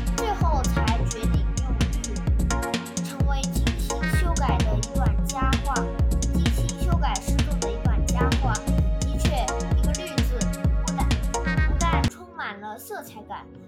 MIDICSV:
0, 0, Header, 1, 6, 480
1, 0, Start_track
1, 0, Key_signature, -5, "minor"
1, 0, Tempo, 465116
1, 1385, Time_signature, 4, 2, 24, 8
1, 12468, End_track
2, 0, Start_track
2, 0, Title_t, "Synth drone"
2, 0, Program_c, 0, 95
2, 0, Note_on_c, 0, 58, 85
2, 0, Note_on_c, 0, 61, 81
2, 3292, Note_off_c, 0, 61, 0
2, 3304, Note_on_c, 0, 73, 84
2, 3305, Note_on_c, 0, 61, 84
2, 3315, Note_off_c, 0, 58, 0
2, 7145, Note_on_c, 0, 75, 86
2, 7170, Note_off_c, 0, 73, 0
2, 10985, Note_on_c, 0, 73, 84
2, 11010, Note_off_c, 0, 75, 0
2, 12468, Note_off_c, 0, 61, 0
2, 12468, Note_off_c, 0, 73, 0
2, 12468, End_track
3, 0, Start_track
3, 0, Title_t, "Synth stab"
3, 0, Program_c, 1, 62
3, 185, Note_on_c, 1, 61, 79
3, 185, Note_on_c, 1, 65, 75
3, 185, Note_on_c, 1, 70, 90
3, 255, Note_off_c, 1, 61, 0
3, 255, Note_off_c, 1, 65, 0
3, 255, Note_off_c, 1, 70, 0
3, 790, Note_on_c, 1, 61, 90
3, 790, Note_on_c, 1, 65, 77
3, 790, Note_on_c, 1, 70, 103
3, 854, Note_off_c, 1, 61, 0
3, 854, Note_off_c, 1, 65, 0
3, 854, Note_off_c, 1, 70, 0
3, 2585, Note_on_c, 1, 61, 91
3, 2585, Note_on_c, 1, 65, 79
3, 2585, Note_on_c, 1, 70, 94
3, 2691, Note_off_c, 1, 61, 0
3, 2691, Note_off_c, 1, 65, 0
3, 2691, Note_off_c, 1, 70, 0
3, 2710, Note_on_c, 1, 61, 76
3, 2710, Note_on_c, 1, 65, 71
3, 2710, Note_on_c, 1, 70, 81
3, 2774, Note_off_c, 1, 61, 0
3, 2774, Note_off_c, 1, 65, 0
3, 2774, Note_off_c, 1, 70, 0
3, 4025, Note_on_c, 1, 61, 79
3, 4025, Note_on_c, 1, 65, 71
3, 4025, Note_on_c, 1, 70, 86
3, 4095, Note_off_c, 1, 61, 0
3, 4095, Note_off_c, 1, 65, 0
3, 4095, Note_off_c, 1, 70, 0
3, 4630, Note_on_c, 1, 61, 93
3, 4630, Note_on_c, 1, 65, 83
3, 4630, Note_on_c, 1, 70, 102
3, 4694, Note_off_c, 1, 61, 0
3, 4694, Note_off_c, 1, 65, 0
3, 4694, Note_off_c, 1, 70, 0
3, 5945, Note_on_c, 1, 61, 79
3, 5945, Note_on_c, 1, 65, 72
3, 5945, Note_on_c, 1, 70, 86
3, 6057, Note_off_c, 1, 61, 0
3, 6057, Note_off_c, 1, 65, 0
3, 6057, Note_off_c, 1, 70, 0
3, 7864, Note_on_c, 1, 61, 76
3, 7864, Note_on_c, 1, 65, 74
3, 7864, Note_on_c, 1, 70, 85
3, 7935, Note_off_c, 1, 61, 0
3, 7935, Note_off_c, 1, 65, 0
3, 7935, Note_off_c, 1, 70, 0
3, 8470, Note_on_c, 1, 61, 86
3, 8470, Note_on_c, 1, 65, 83
3, 8470, Note_on_c, 1, 70, 99
3, 8534, Note_off_c, 1, 61, 0
3, 8534, Note_off_c, 1, 65, 0
3, 8534, Note_off_c, 1, 70, 0
3, 9784, Note_on_c, 1, 61, 80
3, 9784, Note_on_c, 1, 65, 72
3, 9784, Note_on_c, 1, 70, 86
3, 9897, Note_off_c, 1, 61, 0
3, 9897, Note_off_c, 1, 65, 0
3, 9897, Note_off_c, 1, 70, 0
3, 11705, Note_on_c, 1, 61, 79
3, 11705, Note_on_c, 1, 65, 73
3, 11705, Note_on_c, 1, 70, 89
3, 11775, Note_off_c, 1, 61, 0
3, 11775, Note_off_c, 1, 65, 0
3, 11775, Note_off_c, 1, 70, 0
3, 12310, Note_on_c, 1, 61, 88
3, 12310, Note_on_c, 1, 65, 80
3, 12310, Note_on_c, 1, 70, 101
3, 12374, Note_off_c, 1, 61, 0
3, 12374, Note_off_c, 1, 65, 0
3, 12374, Note_off_c, 1, 70, 0
3, 12468, End_track
4, 0, Start_track
4, 0, Title_t, "Muted trumpet"
4, 0, Program_c, 2, 59
4, 4149, Note_on_c, 2, 63, 86
4, 4223, Note_off_c, 2, 63, 0
4, 4264, Note_on_c, 2, 63, 74
4, 4344, Note_off_c, 2, 63, 0
4, 11829, Note_on_c, 2, 63, 86
4, 11903, Note_off_c, 2, 63, 0
4, 11944, Note_on_c, 2, 63, 77
4, 12024, Note_off_c, 2, 63, 0
4, 12468, End_track
5, 0, Start_track
5, 0, Title_t, "FM bass"
5, 0, Program_c, 3, 39
5, 70, Note_on_c, 3, 29, 99
5, 184, Note_on_c, 3, 34, 82
5, 200, Note_off_c, 3, 29, 0
5, 310, Note_on_c, 3, 29, 81
5, 325, Note_off_c, 3, 34, 0
5, 393, Note_off_c, 3, 29, 0
5, 550, Note_on_c, 3, 37, 93
5, 634, Note_off_c, 3, 37, 0
5, 664, Note_on_c, 3, 34, 102
5, 756, Note_off_c, 3, 34, 0
5, 789, Note_on_c, 3, 37, 98
5, 873, Note_off_c, 3, 37, 0
5, 1029, Note_on_c, 3, 46, 84
5, 1113, Note_off_c, 3, 46, 0
5, 1270, Note_on_c, 3, 34, 94
5, 1442, Note_off_c, 3, 34, 0
5, 1750, Note_on_c, 3, 34, 103
5, 1990, Note_on_c, 3, 29, 98
5, 2005, Note_off_c, 3, 34, 0
5, 2104, Note_on_c, 3, 34, 84
5, 2120, Note_off_c, 3, 29, 0
5, 2229, Note_on_c, 3, 29, 84
5, 2245, Note_off_c, 3, 34, 0
5, 2313, Note_off_c, 3, 29, 0
5, 2470, Note_on_c, 3, 37, 94
5, 2553, Note_off_c, 3, 37, 0
5, 2585, Note_on_c, 3, 34, 97
5, 2676, Note_off_c, 3, 34, 0
5, 3669, Note_on_c, 3, 34, 101
5, 3910, Note_on_c, 3, 29, 100
5, 3925, Note_off_c, 3, 34, 0
5, 4025, Note_on_c, 3, 34, 85
5, 4040, Note_off_c, 3, 29, 0
5, 4150, Note_on_c, 3, 29, 86
5, 4165, Note_off_c, 3, 34, 0
5, 4233, Note_off_c, 3, 29, 0
5, 4390, Note_on_c, 3, 37, 97
5, 4474, Note_off_c, 3, 37, 0
5, 4504, Note_on_c, 3, 34, 98
5, 4596, Note_off_c, 3, 34, 0
5, 4630, Note_on_c, 3, 37, 97
5, 4713, Note_off_c, 3, 37, 0
5, 4869, Note_on_c, 3, 46, 88
5, 4953, Note_off_c, 3, 46, 0
5, 5109, Note_on_c, 3, 34, 92
5, 5281, Note_off_c, 3, 34, 0
5, 5590, Note_on_c, 3, 34, 99
5, 5830, Note_on_c, 3, 29, 93
5, 5845, Note_off_c, 3, 34, 0
5, 5944, Note_on_c, 3, 34, 83
5, 5960, Note_off_c, 3, 29, 0
5, 6070, Note_on_c, 3, 29, 81
5, 6085, Note_off_c, 3, 34, 0
5, 6153, Note_off_c, 3, 29, 0
5, 6310, Note_on_c, 3, 37, 104
5, 6393, Note_off_c, 3, 37, 0
5, 6424, Note_on_c, 3, 34, 106
5, 6516, Note_off_c, 3, 34, 0
5, 6549, Note_on_c, 3, 37, 98
5, 6633, Note_off_c, 3, 37, 0
5, 6789, Note_on_c, 3, 46, 87
5, 6873, Note_off_c, 3, 46, 0
5, 7029, Note_on_c, 3, 34, 94
5, 7201, Note_off_c, 3, 34, 0
5, 7509, Note_on_c, 3, 34, 100
5, 7750, Note_on_c, 3, 29, 98
5, 7765, Note_off_c, 3, 34, 0
5, 7864, Note_on_c, 3, 34, 81
5, 7880, Note_off_c, 3, 29, 0
5, 7989, Note_on_c, 3, 29, 88
5, 8005, Note_off_c, 3, 34, 0
5, 8073, Note_off_c, 3, 29, 0
5, 8230, Note_on_c, 3, 37, 95
5, 8313, Note_off_c, 3, 37, 0
5, 8345, Note_on_c, 3, 34, 103
5, 8436, Note_off_c, 3, 34, 0
5, 8470, Note_on_c, 3, 37, 92
5, 8553, Note_off_c, 3, 37, 0
5, 8710, Note_on_c, 3, 46, 88
5, 8793, Note_off_c, 3, 46, 0
5, 8950, Note_on_c, 3, 34, 95
5, 9122, Note_off_c, 3, 34, 0
5, 9430, Note_on_c, 3, 34, 99
5, 9670, Note_on_c, 3, 29, 93
5, 9685, Note_off_c, 3, 34, 0
5, 9785, Note_on_c, 3, 34, 87
5, 9800, Note_off_c, 3, 29, 0
5, 9911, Note_on_c, 3, 29, 81
5, 9926, Note_off_c, 3, 34, 0
5, 9994, Note_off_c, 3, 29, 0
5, 10150, Note_on_c, 3, 37, 98
5, 10233, Note_off_c, 3, 37, 0
5, 10745, Note_on_c, 3, 29, 91
5, 10836, Note_off_c, 3, 29, 0
5, 11350, Note_on_c, 3, 34, 96
5, 11590, Note_on_c, 3, 29, 99
5, 11605, Note_off_c, 3, 34, 0
5, 11704, Note_on_c, 3, 34, 87
5, 11720, Note_off_c, 3, 29, 0
5, 11829, Note_on_c, 3, 29, 90
5, 11845, Note_off_c, 3, 34, 0
5, 11913, Note_off_c, 3, 29, 0
5, 12069, Note_on_c, 3, 37, 93
5, 12153, Note_off_c, 3, 37, 0
5, 12184, Note_on_c, 3, 34, 101
5, 12276, Note_off_c, 3, 34, 0
5, 12309, Note_on_c, 3, 37, 97
5, 12393, Note_off_c, 3, 37, 0
5, 12468, End_track
6, 0, Start_track
6, 0, Title_t, "Drums"
6, 70, Note_on_c, 9, 48, 74
6, 70, Note_on_c, 9, 82, 33
6, 173, Note_off_c, 9, 48, 0
6, 173, Note_off_c, 9, 82, 0
6, 185, Note_on_c, 9, 42, 89
6, 288, Note_off_c, 9, 42, 0
6, 425, Note_on_c, 9, 36, 117
6, 425, Note_on_c, 9, 48, 40
6, 425, Note_on_c, 9, 64, 75
6, 528, Note_off_c, 9, 36, 0
6, 528, Note_off_c, 9, 48, 0
6, 528, Note_off_c, 9, 64, 0
6, 664, Note_on_c, 9, 42, 88
6, 664, Note_on_c, 9, 48, 74
6, 768, Note_off_c, 9, 42, 0
6, 768, Note_off_c, 9, 48, 0
6, 790, Note_on_c, 9, 64, 94
6, 893, Note_off_c, 9, 64, 0
6, 904, Note_on_c, 9, 38, 88
6, 905, Note_on_c, 9, 36, 118
6, 1007, Note_off_c, 9, 38, 0
6, 1008, Note_off_c, 9, 36, 0
6, 1030, Note_on_c, 9, 48, 43
6, 1133, Note_off_c, 9, 48, 0
6, 1145, Note_on_c, 9, 42, 94
6, 1248, Note_off_c, 9, 42, 0
6, 1269, Note_on_c, 9, 48, 77
6, 1270, Note_on_c, 9, 82, 30
6, 1373, Note_off_c, 9, 48, 0
6, 1373, Note_off_c, 9, 82, 0
6, 1385, Note_on_c, 9, 36, 111
6, 1385, Note_on_c, 9, 64, 82
6, 1488, Note_off_c, 9, 36, 0
6, 1488, Note_off_c, 9, 64, 0
6, 1625, Note_on_c, 9, 36, 58
6, 1625, Note_on_c, 9, 42, 90
6, 1625, Note_on_c, 9, 48, 44
6, 1728, Note_off_c, 9, 36, 0
6, 1728, Note_off_c, 9, 42, 0
6, 1728, Note_off_c, 9, 48, 0
6, 1865, Note_on_c, 9, 36, 118
6, 1865, Note_on_c, 9, 38, 96
6, 1865, Note_on_c, 9, 48, 74
6, 1968, Note_off_c, 9, 36, 0
6, 1968, Note_off_c, 9, 38, 0
6, 1968, Note_off_c, 9, 48, 0
6, 1991, Note_on_c, 9, 42, 33
6, 1991, Note_on_c, 9, 82, 32
6, 2094, Note_off_c, 9, 42, 0
6, 2094, Note_off_c, 9, 82, 0
6, 2105, Note_on_c, 9, 42, 86
6, 2208, Note_off_c, 9, 42, 0
6, 2230, Note_on_c, 9, 48, 44
6, 2231, Note_on_c, 9, 42, 35
6, 2333, Note_off_c, 9, 48, 0
6, 2334, Note_off_c, 9, 42, 0
6, 2345, Note_on_c, 9, 36, 114
6, 2448, Note_off_c, 9, 36, 0
6, 2470, Note_on_c, 9, 48, 78
6, 2471, Note_on_c, 9, 82, 34
6, 2573, Note_off_c, 9, 48, 0
6, 2574, Note_off_c, 9, 82, 0
6, 2585, Note_on_c, 9, 42, 89
6, 2688, Note_off_c, 9, 42, 0
6, 2710, Note_on_c, 9, 82, 31
6, 2813, Note_off_c, 9, 82, 0
6, 2825, Note_on_c, 9, 38, 95
6, 2825, Note_on_c, 9, 48, 47
6, 2928, Note_off_c, 9, 38, 0
6, 2928, Note_off_c, 9, 48, 0
6, 2951, Note_on_c, 9, 82, 31
6, 3054, Note_off_c, 9, 82, 0
6, 3065, Note_on_c, 9, 42, 89
6, 3065, Note_on_c, 9, 48, 77
6, 3168, Note_off_c, 9, 42, 0
6, 3168, Note_off_c, 9, 48, 0
6, 3191, Note_on_c, 9, 82, 29
6, 3294, Note_off_c, 9, 82, 0
6, 3305, Note_on_c, 9, 36, 119
6, 3305, Note_on_c, 9, 48, 44
6, 3305, Note_on_c, 9, 64, 86
6, 3408, Note_off_c, 9, 36, 0
6, 3408, Note_off_c, 9, 48, 0
6, 3408, Note_off_c, 9, 64, 0
6, 3545, Note_on_c, 9, 42, 93
6, 3545, Note_on_c, 9, 48, 78
6, 3648, Note_off_c, 9, 42, 0
6, 3648, Note_off_c, 9, 48, 0
6, 3670, Note_on_c, 9, 82, 32
6, 3773, Note_off_c, 9, 82, 0
6, 3785, Note_on_c, 9, 36, 110
6, 3785, Note_on_c, 9, 38, 98
6, 3888, Note_off_c, 9, 36, 0
6, 3888, Note_off_c, 9, 38, 0
6, 3910, Note_on_c, 9, 48, 45
6, 3910, Note_on_c, 9, 82, 30
6, 4013, Note_off_c, 9, 48, 0
6, 4013, Note_off_c, 9, 82, 0
6, 4025, Note_on_c, 9, 42, 97
6, 4128, Note_off_c, 9, 42, 0
6, 4150, Note_on_c, 9, 48, 79
6, 4253, Note_off_c, 9, 48, 0
6, 4265, Note_on_c, 9, 36, 121
6, 4265, Note_on_c, 9, 64, 85
6, 4368, Note_off_c, 9, 36, 0
6, 4368, Note_off_c, 9, 64, 0
6, 4505, Note_on_c, 9, 42, 93
6, 4505, Note_on_c, 9, 48, 45
6, 4608, Note_off_c, 9, 42, 0
6, 4608, Note_off_c, 9, 48, 0
6, 4631, Note_on_c, 9, 64, 96
6, 4734, Note_off_c, 9, 64, 0
6, 4745, Note_on_c, 9, 36, 124
6, 4745, Note_on_c, 9, 38, 98
6, 4745, Note_on_c, 9, 48, 82
6, 4848, Note_off_c, 9, 36, 0
6, 4848, Note_off_c, 9, 38, 0
6, 4848, Note_off_c, 9, 48, 0
6, 4985, Note_on_c, 9, 42, 97
6, 5088, Note_off_c, 9, 42, 0
6, 5110, Note_on_c, 9, 82, 29
6, 5111, Note_on_c, 9, 48, 45
6, 5213, Note_off_c, 9, 82, 0
6, 5214, Note_off_c, 9, 48, 0
6, 5225, Note_on_c, 9, 36, 121
6, 5225, Note_on_c, 9, 64, 85
6, 5328, Note_off_c, 9, 36, 0
6, 5328, Note_off_c, 9, 64, 0
6, 5350, Note_on_c, 9, 48, 78
6, 5453, Note_off_c, 9, 48, 0
6, 5464, Note_on_c, 9, 42, 95
6, 5567, Note_off_c, 9, 42, 0
6, 5704, Note_on_c, 9, 36, 118
6, 5704, Note_on_c, 9, 38, 99
6, 5705, Note_on_c, 9, 48, 47
6, 5807, Note_off_c, 9, 38, 0
6, 5808, Note_off_c, 9, 36, 0
6, 5808, Note_off_c, 9, 48, 0
6, 5830, Note_on_c, 9, 82, 33
6, 5933, Note_off_c, 9, 82, 0
6, 5944, Note_on_c, 9, 42, 94
6, 5945, Note_on_c, 9, 48, 80
6, 6047, Note_off_c, 9, 42, 0
6, 6048, Note_off_c, 9, 48, 0
6, 6184, Note_on_c, 9, 36, 126
6, 6288, Note_off_c, 9, 36, 0
6, 6310, Note_on_c, 9, 48, 49
6, 6310, Note_on_c, 9, 82, 33
6, 6413, Note_off_c, 9, 48, 0
6, 6413, Note_off_c, 9, 82, 0
6, 6424, Note_on_c, 9, 42, 93
6, 6527, Note_off_c, 9, 42, 0
6, 6550, Note_on_c, 9, 48, 80
6, 6653, Note_off_c, 9, 48, 0
6, 6664, Note_on_c, 9, 36, 127
6, 6664, Note_on_c, 9, 38, 96
6, 6768, Note_off_c, 9, 36, 0
6, 6768, Note_off_c, 9, 38, 0
6, 6904, Note_on_c, 9, 42, 94
6, 6905, Note_on_c, 9, 48, 49
6, 7007, Note_off_c, 9, 42, 0
6, 7008, Note_off_c, 9, 48, 0
6, 7144, Note_on_c, 9, 36, 123
6, 7145, Note_on_c, 9, 48, 86
6, 7145, Note_on_c, 9, 64, 82
6, 7248, Note_off_c, 9, 36, 0
6, 7248, Note_off_c, 9, 48, 0
6, 7248, Note_off_c, 9, 64, 0
6, 7384, Note_on_c, 9, 42, 98
6, 7487, Note_off_c, 9, 42, 0
6, 7509, Note_on_c, 9, 82, 30
6, 7510, Note_on_c, 9, 48, 46
6, 7613, Note_off_c, 9, 48, 0
6, 7613, Note_off_c, 9, 82, 0
6, 7624, Note_on_c, 9, 36, 127
6, 7624, Note_on_c, 9, 38, 97
6, 7727, Note_off_c, 9, 38, 0
6, 7728, Note_off_c, 9, 36, 0
6, 7749, Note_on_c, 9, 82, 30
6, 7750, Note_on_c, 9, 48, 82
6, 7853, Note_off_c, 9, 48, 0
6, 7853, Note_off_c, 9, 82, 0
6, 7864, Note_on_c, 9, 42, 101
6, 7967, Note_off_c, 9, 42, 0
6, 8104, Note_on_c, 9, 36, 127
6, 8104, Note_on_c, 9, 48, 48
6, 8104, Note_on_c, 9, 64, 79
6, 8208, Note_off_c, 9, 36, 0
6, 8208, Note_off_c, 9, 48, 0
6, 8208, Note_off_c, 9, 64, 0
6, 8344, Note_on_c, 9, 42, 98
6, 8345, Note_on_c, 9, 48, 78
6, 8448, Note_off_c, 9, 42, 0
6, 8448, Note_off_c, 9, 48, 0
6, 8470, Note_on_c, 9, 64, 96
6, 8573, Note_off_c, 9, 64, 0
6, 8584, Note_on_c, 9, 36, 127
6, 8584, Note_on_c, 9, 38, 93
6, 8688, Note_off_c, 9, 36, 0
6, 8688, Note_off_c, 9, 38, 0
6, 8709, Note_on_c, 9, 48, 45
6, 8813, Note_off_c, 9, 48, 0
6, 8824, Note_on_c, 9, 42, 97
6, 8928, Note_off_c, 9, 42, 0
6, 8950, Note_on_c, 9, 48, 87
6, 8950, Note_on_c, 9, 82, 30
6, 9053, Note_off_c, 9, 48, 0
6, 9053, Note_off_c, 9, 82, 0
6, 9064, Note_on_c, 9, 36, 125
6, 9064, Note_on_c, 9, 64, 77
6, 9167, Note_off_c, 9, 64, 0
6, 9168, Note_off_c, 9, 36, 0
6, 9304, Note_on_c, 9, 36, 64
6, 9304, Note_on_c, 9, 42, 93
6, 9305, Note_on_c, 9, 48, 49
6, 9408, Note_off_c, 9, 36, 0
6, 9408, Note_off_c, 9, 42, 0
6, 9408, Note_off_c, 9, 48, 0
6, 9544, Note_on_c, 9, 36, 125
6, 9545, Note_on_c, 9, 38, 93
6, 9545, Note_on_c, 9, 48, 80
6, 9648, Note_off_c, 9, 36, 0
6, 9648, Note_off_c, 9, 38, 0
6, 9648, Note_off_c, 9, 48, 0
6, 9670, Note_on_c, 9, 82, 28
6, 9774, Note_off_c, 9, 82, 0
6, 9785, Note_on_c, 9, 42, 101
6, 9888, Note_off_c, 9, 42, 0
6, 9910, Note_on_c, 9, 42, 38
6, 9910, Note_on_c, 9, 48, 48
6, 10013, Note_off_c, 9, 42, 0
6, 10013, Note_off_c, 9, 48, 0
6, 10025, Note_on_c, 9, 36, 126
6, 10128, Note_off_c, 9, 36, 0
6, 10150, Note_on_c, 9, 48, 81
6, 10150, Note_on_c, 9, 82, 30
6, 10253, Note_off_c, 9, 48, 0
6, 10253, Note_off_c, 9, 82, 0
6, 10264, Note_on_c, 9, 42, 92
6, 10368, Note_off_c, 9, 42, 0
6, 10390, Note_on_c, 9, 82, 28
6, 10493, Note_off_c, 9, 82, 0
6, 10505, Note_on_c, 9, 36, 124
6, 10505, Note_on_c, 9, 38, 94
6, 10505, Note_on_c, 9, 48, 47
6, 10608, Note_off_c, 9, 36, 0
6, 10608, Note_off_c, 9, 38, 0
6, 10608, Note_off_c, 9, 48, 0
6, 10745, Note_on_c, 9, 42, 98
6, 10745, Note_on_c, 9, 48, 86
6, 10848, Note_off_c, 9, 42, 0
6, 10848, Note_off_c, 9, 48, 0
6, 10870, Note_on_c, 9, 82, 28
6, 10973, Note_off_c, 9, 82, 0
6, 10985, Note_on_c, 9, 36, 121
6, 10985, Note_on_c, 9, 48, 45
6, 10985, Note_on_c, 9, 64, 78
6, 11088, Note_off_c, 9, 36, 0
6, 11088, Note_off_c, 9, 48, 0
6, 11088, Note_off_c, 9, 64, 0
6, 11224, Note_on_c, 9, 42, 94
6, 11225, Note_on_c, 9, 48, 82
6, 11327, Note_off_c, 9, 42, 0
6, 11328, Note_off_c, 9, 48, 0
6, 11350, Note_on_c, 9, 82, 27
6, 11453, Note_off_c, 9, 82, 0
6, 11464, Note_on_c, 9, 38, 89
6, 11465, Note_on_c, 9, 36, 112
6, 11568, Note_off_c, 9, 36, 0
6, 11568, Note_off_c, 9, 38, 0
6, 11590, Note_on_c, 9, 48, 44
6, 11590, Note_on_c, 9, 82, 30
6, 11693, Note_off_c, 9, 48, 0
6, 11693, Note_off_c, 9, 82, 0
6, 11704, Note_on_c, 9, 42, 95
6, 11808, Note_off_c, 9, 42, 0
6, 11830, Note_on_c, 9, 48, 82
6, 11934, Note_off_c, 9, 48, 0
6, 11945, Note_on_c, 9, 36, 124
6, 11945, Note_on_c, 9, 64, 73
6, 12048, Note_off_c, 9, 36, 0
6, 12048, Note_off_c, 9, 64, 0
6, 12185, Note_on_c, 9, 42, 93
6, 12186, Note_on_c, 9, 48, 45
6, 12288, Note_off_c, 9, 42, 0
6, 12289, Note_off_c, 9, 48, 0
6, 12310, Note_on_c, 9, 64, 89
6, 12413, Note_off_c, 9, 64, 0
6, 12425, Note_on_c, 9, 36, 127
6, 12425, Note_on_c, 9, 38, 92
6, 12425, Note_on_c, 9, 48, 78
6, 12468, Note_off_c, 9, 36, 0
6, 12468, Note_off_c, 9, 38, 0
6, 12468, Note_off_c, 9, 48, 0
6, 12468, End_track
0, 0, End_of_file